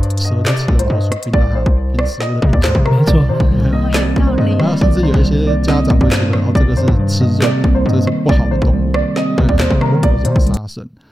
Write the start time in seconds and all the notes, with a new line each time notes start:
Already playing: G2
0.03 closed hi-hat
0.10 closed hi-hat
0.17 closed hi-hat
0.25 D#5
0.46 C3 D5, snare, clap, closed hi-hat
0.68 C2, kick
0.79 C5, closed hi-hat
0.90 G2 D#5
1.12 cross-stick, closed hi-hat
1.23 closed hi-hat
1.33 C2 D5, kick
1.55 A#1 C5
1.66 C2, kick
1.98 D5, cross-stick
2.20 D#5, snare
2.42 C3, kick
2.53 D#2 D5, kick
2.64 C5, snare, clap
2.75 C3, kick
2.86 A#4, cross-stick
2.97 D#3
3.07 C2 C3 D5, kick
3.29 C3 D#3 C5
3.40 C2, kick
3.51 G3
3.73 A#3 D#5
3.94 C4 D5, snare, clap
4.16 C2 A#3, kick
4.27 C5
4.38 G2 D#5
4.60 D#3 G3, cross-stick
4.81 C2 C3 D5, kick
5.03 D#3 C5
5.14 C2, kick
5.25 G3
5.47 A#3 D5
5.68 C4 D#5, snare
5.90 C2 A#3, kick
6.01 G2 D5, kick
6.12 C5, snare, clap
6.33 D#3, cross-stick
6.55 C2 C3 D5, kick
6.77 G2 D#3 C5
6.88 G2, kick
6.99 G3
7.20 A#3 D#5
7.42 C3 C4 D5, snare, clap
7.64 C2 A#3, kick
7.75 C5
7.86 G2 D#5
8.07 D#3, cross-stick
8.29 C2 C3 D5, kick
8.51 A#1 D#3 C5
8.62 C2, kick
8.72 G3
8.94 A#3 D5, cross-stick
9.16 C4 D#5, snare
9.38 C3 A#3, kick
9.49 D#2 D5, kick
9.60 C5, snare, clap
9.71 C3, kick
9.81 D#3 A#4, cross-stick
9.92 D#3
10.03 C2 C3 D5, kick, closed hi-hat
10.25 C3 D#3 C5, closed hi-hat
10.36 C2, kick
10.46 G3, closed hi-hat
10.54 closed hi-hat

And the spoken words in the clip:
蛇在吃的老鼠冰到它冰食物的冰箱的。没错，哦，有道理。然后甚至有一些家长会觉得，哦，这个是吃肉的，这个是不好的动物，对，它不能够这样杀生。